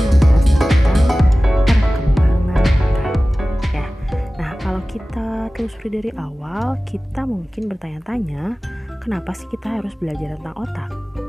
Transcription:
0.00 1.98 C#4 medium
0.00 1.98 G#4 medium
0.00 3.93 C#5 medium
0.12 0.18 C#2 loud
0.12 closed hi-hat soft
0.12 tambourine medium
0.22 0.34 B3 medium
0.22 0.34 E4 medium
0.22 0.34 G#4 medium
0.22 0.34 C#5 medium
0.22 kick loud
0.22 closed hi-hat medium
0.22 tambourine medium
0.36 tambourine soft
0.36 high conga medium
0.46 0.56 C#2 medium
0.46 open hi-hat loud
0.61 0.69 B3 medium
0.61 0.69 E4 medium
0.61 0.69 G#4 medium
0.61 0.69 C#5 medium
0.61 closed hi-hat soft
0.61 tambourine medium
0.70 kick loud
0.70 clap loud
0.70 closed hi-hat medium
0.70 tambourine medium
0.85 1.01 B3 medium
0.85 1.01 E4 medium
0.85 1.01 G#4 medium
0.85 1.01 C#5 medium
0.85 closed hi-hat soft
0.85 tambourine soft
0.95 1.04 C#2 medium
0.95 open hi-hat loud
0.95 high conga medium
1.09 1.18 B3 medium
1.09 1.18 E4 medium
1.09 1.18 G#4 medium
1.09 1.18 F#5 medium
1.09 closed hi-hat soft
1.09 tambourine medium
1.19 1.75 F#1 medium
1.19 3.93 F#4 medium
1.19 kick loud
1.44 1.56 A3 medium
1.44 1.56 E4 medium
1.44 1.56 F#4 medium
1.44 1.56 C#5 medium
1.68 kick loud
1.68 clap loud
1.82 1.91 A3 medium
1.82 1.91 E4 medium
1.82 1.91 F#4 medium
1.82 1.91 E5 medium
1.88 3.93 G#5 medium
2.07 2.14 F#1 loud
2.17 2.30 A3 medium
2.17 2.30 E4 medium
2.17 2.30 F#4 medium
2.17 2.29 C#5 medium
2.17 kick loud
2.56 2.85 F#1 loud
2.56 2.65 A3 medium
2.56 2.65 E4 medium
2.56 2.65 F#4 medium
2.56 2.65 C#5 medium
2.65 kick loud
2.65 clap loud
2.80 2.96 A3 medium
2.80 2.96 E4 medium
2.80 2.96 F#4 medium
2.80 2.96 C#5 medium
2.90 3.00 F#1 medium
3.04 3.13 A3 medium
3.04 3.13 E4 medium
3.04 3.13 F#4 medium
3.04 3.13 F#5 medium
3.15 3.70 E1 loud
3.15 5.89 E4 medium
3.15 kick loud
3.27 5.89 B4 loud
3.27 5.89 F#5 medium
3.39 3.51 G#3 medium
3.39 3.51 D4 medium
3.39 3.51 F#4 medium
3.39 3.51 C#5 medium
3.63 kick loud
3.63 clap loud
3.78 3.86 G#3 medium
3.78 3.86 D4 medium
3.78 3.86 F#4 medium
3.78 3.86 D5 medium
4.02 4.09 E1 loud
4.12 4.25 G#3 medium
4.12 4.25 D4 medium
4.12 4.25 F#4 medium
4.12 4.25 C#5 medium
4.12 kick loud
4.37 4.46 E1 medium
4.51 4.60 G#3 medium
4.51 4.60 D4 medium
4.51 4.60 F#4 medium
4.51 4.60 C#5 medium
4.60 kick loud
4.60 clap loud
4.75 4.91 G#3 medium
4.75 4.91 D4 medium
4.75 4.91 F#4 medium
4.75 4.91 C#5 medium
4.85 4.95 E1 medium
5.00 5.08 G#3 medium
5.00 5.08 D4 medium
5.00 5.08 F#4 medium
5.00 5.08 E5 medium
5.10 5.65 F#1 medium
5.10 7.84 F#4 medium
5.10 kick loud
5.34 5.47 A3 medium
5.34 5.47 E4 medium
5.34 5.47 F#4 medium
5.34 5.47 C#5 medium
5.44 9.00 C#5 medium
5.50 7.84 G#5 medium
5.58 kick loud
5.58 clap loud
5.73 5.82 A3 medium
5.73 5.82 E4 medium
5.73 5.82 F#4 medium
5.73 5.82 E5 medium
5.97 6.04 F#1 loud
6.07 6.20 A3 medium
6.07 6.20 E4 medium
6.07 6.20 F#4 medium
6.07 6.20 C#5 medium
6.07 kick loud
6.46 6.75 F#1 loud
6.46 6.55 A3 medium
6.46 6.55 E4 medium
6.46 6.55 F#4 medium
6.46 6.55 C#5 medium
6.55 kick loud
6.55 clap loud
6.70 6.86 A3 medium
6.70 6.86 E4 medium
6.70 6.86 F#4 medium
6.70 6.86 C#5 medium
6.80 6.90 F#1 medium
6.95 7.04 A3 medium
6.95 7.04 E4 medium
6.95 7.04 F#4 medium
6.95 7.04 F#5 medium
7.05 7.60 C#2 loud
7.05 9.00 C#4 medium
7.05 kick loud
7.21 9.00 G#4 medium
7.29 7.42 B3 medium
7.29 7.42 E4 medium
7.29 7.42 G#4 medium
7.29 7.42 C#5 medium
7.53 kick loud
7.53 clap loud
7.68 7.77 B3 medium
7.68 7.77 E4 medium
7.68 7.77 G#4 medium
7.68 7.77 E5 medium
7.92 7.99 C#2 loud
8.02 8.15 B3 medium
8.02 8.15 E4 medium
8.02 8.15 G#4 medium
8.02 8.15 C#5 medium
8.02 kick loud
8.27 8.44 C#2 medium
8.41 8.50 B3 medium
8.41 8.50 E4 medium
8.41 8.50 G#4 medium
8.41 8.50 C#5 medium
8.51 8.94 C#2 medium
8.51 kick loud
8.51 clap loud
8.65 8.81 B3 medium
8.65 8.81 E4 medium
8.65 8.81 G#4 medium
8.65 8.81 C#5 medium
8.90 8.99 B3 medium
8.90 8.99 E4 medium
8.90 8.99 G#4 medium
8.90 8.99 F#5 medium

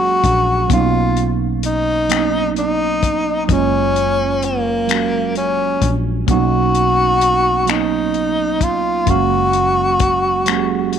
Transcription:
0.00 0.20 F#1 medium
0.00 0.59 F#3 medium
0.00 0.60 G#3 medium
0.00 0.60 A#3 medium
0.00 0.61 C#4 medium
0.00 0.71 F#4 loud
0.00 0.62 G#4 medium
0.24 0.66 A#1 medium
0.24 kick medium
0.24 closed hi-hat medium
0.68 3.45 B1 medium
0.68 1.99 F#3 medium
0.68 2.00 A#3 medium
0.68 2.00 B3 medium
0.68 2.01 C#4 medium
0.68 kick medium
0.68 closed hi-hat medium
0.73 2.01 D#4 medium
0.73 1.33 F4 medium
1.17 closed hi-hat soft
1.63 2.53 D#4 medium
1.63 closed hi-hat medium
2.08 3.39 F#3 medium
2.08 3.40 A#3 medium
2.08 3.40 B3 medium
2.08 3.41 C#4 medium
2.08 finger snap medium
2.08 closed hi-hat medium
2.13 2.18 D4 medium
2.20 3.45 D#4 medium
2.56 3.45 D#4 medium
2.56 closed hi-hat soft
3.03 kick medium
3.03 closed hi-hat medium
3.45 4.78 F#3 medium
3.45 4.79 G#3 medium
3.45 3.53 D#4 medium
3.45 kick medium
3.49 5.78 F#1 medium
3.49 4.80 A#3 medium
3.49 4.80 C#4 medium
3.49 4.46 C#4 medium
3.49 4.81 F4 medium
3.49 closed hi-hat medium
3.96 closed hi-hat medium
4.42 5.36 A#3 medium
4.42 closed hi-hat medium
4.87 6.18 F#3 medium
4.87 6.18 G#3 medium
4.87 6.19 A#3 medium
4.87 6.20 C#4 medium
4.87 closed hi-hat medium
4.91 6.20 F#4 medium
4.91 finger snap medium
5.35 5.98 C#4 medium
5.35 closed hi-hat soft
5.82 6.24 A#1 medium
5.82 kick medium
5.82 closed hi-hat medium
6.26 9.03 B1 medium
6.26 7.57 F#3 medium
6.26 7.58 A#3 medium
6.26 7.58 B3 medium
6.26 7.59 C#4 medium
6.26 kick medium
6.26 closed hi-hat medium
6.31 7.60 D#4 medium
6.31 7.72 F#4 loud
6.75 closed hi-hat medium
7.21 closed hi-hat medium
7.66 8.97 F#3 medium
7.66 8.97 A#3 medium
7.66 8.98 B3 medium
7.66 8.99 C#4 medium
7.66 finger snap medium
7.66 closed hi-hat medium
7.70 8.65 D#4 medium
7.70 8.99 D#4 medium
8.14 closed hi-hat soft
8.61 9.11 F4 medium
8.61 kick medium
8.61 closed hi-hat medium
9.06 10.99 F#1 medium
9.06 10.36 F#3 medium
9.06 10.37 G#3 medium
9.06 10.38 A#3 medium
9.06 10.38 C#4 medium
9.06 10.99 F#4 medium
9.06 kick medium
9.06 closed hi-hat medium
9.11 10.39 F5 medium
9.53 closed hi-hat soft
10.00 kick medium
10.00 closed hi-hat medium
10.46 10.99 F#3 medium
10.46 10.99 G#3 medium
10.46 10.99 A#3 medium
10.46 10.99 C#4 medium
10.46 finger snap medium
10.46 closed hi-hat medium
10.51 10.55 G4 medium
10.57 10.99 G#4 medium
10.93 closed hi-hat soft

